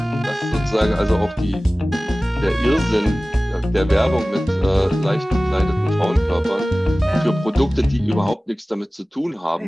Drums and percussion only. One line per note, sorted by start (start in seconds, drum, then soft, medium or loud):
0.25 snare soft
0.25 open hi-hat medium
0.40 closed hi-hat medium
0.53 snare soft
0.53 closed hi-hat medium
0.81 kick medium
0.81 snare medium
0.81 closed hi-hat medium
0.95 snare soft
0.95 closed hi-hat medium
1.08 kick medium
1.08 closed hi-hat medium
1.37 open hi-hat medium
1.65 kick loud
1.65 closed hi-hat medium
1.93 snare medium
1.93 closed hi-hat medium
2.09 kick medium
2.09 snare medium
2.09 closed hi-hat soft
2.22 snare soft
2.22 closed hi-hat medium
2.50 open hi-hat medium
2.64 closed hi-hat medium
2.78 snare soft
2.78 closed hi-hat medium
2.95 snare soft
3.06 kick medium
3.06 snare medium
3.06 closed hi-hat soft
3.22 snare soft
3.22 closed hi-hat medium
3.33 kick medium
3.33 closed hi-hat medium
3.62 closed hi-hat medium
3.77 closed hi-hat soft
3.90 kick loud
3.90 crash loud
4.18 snare medium
4.18 ride bell medium
4.35 snare medium
4.47 snare soft
4.47 ride bell medium
4.62 kick medium
4.62 snare soft
4.74 kick medium
4.74 snare soft
4.74 open hi-hat medium
4.91 snare medium
5.03 ride bell medium
5.31 kick medium
5.31 snare medium
5.31 ride bell medium
5.48 snare soft
5.59 kick medium
5.59 ride bell medium
5.88 ride bell medium
6.04 ride bell medium
6.16 kick loud
6.16 snare soft
6.16 ride bell medium
6.44 snare medium
6.44 ride bell medium
6.59 snare medium
6.59 ride bell medium
6.72 snare soft
6.72 ride bell medium
6.87 kick medium
6.87 snare soft
6.99 kick medium
6.99 open hi-hat medium
7.15 snare medium
7.15 ride bell medium
7.27 ride bell medium
7.56 kick medium
7.56 snare medium
7.56 ride bell medium
7.71 snare soft
7.71 ride bell medium
7.83 kick medium
7.83 ride bell medium
8.12 ride bell soft
8.28 snare soft
8.28 ride bell medium